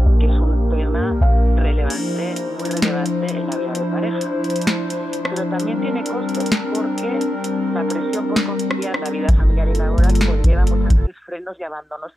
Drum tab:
CC |--------------------------------|x-------------------------------|--------------------------------|--------------------------------|
HH |--------------------------------|x-------x---xxxxx---x---x---x---|x-------x---xxxxx---x---x---x---|x-------x---xxxxx---x---x---x---|
SD |--------------------------------|----------------o---------------|----------------o---------r-----|----------------o---------------|
BD |--------------------------------|--------------------------------|--------------------------------|--------------------------------|

CC |--------------------------------|--------------------------------|
HH |x-------x---x---x---x---x---x---|x-------x---xxxxx---x---x---x---|
SD |----------------o-----r---r-----|----------------o---------------|
BD |--------------------------------|o-------------------o-------o---|